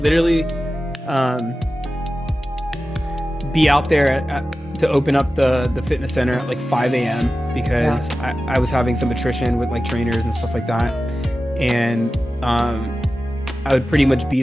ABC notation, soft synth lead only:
X:1
M:4/4
L:1/16
Q:1/4=67
K:Ebdor
V:1 name="Soft synth lead"
e3 f3 g2 a8- | a12 z2 f g- | g3 a b3 g4 a3 f2 | e2 d6 z6 f g |]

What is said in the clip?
literally um be out there at, to open up the the fitness center at like 5 a.m. because yeah. I, I was having some attrition with like trainers and stuff like that. And um I would pretty much be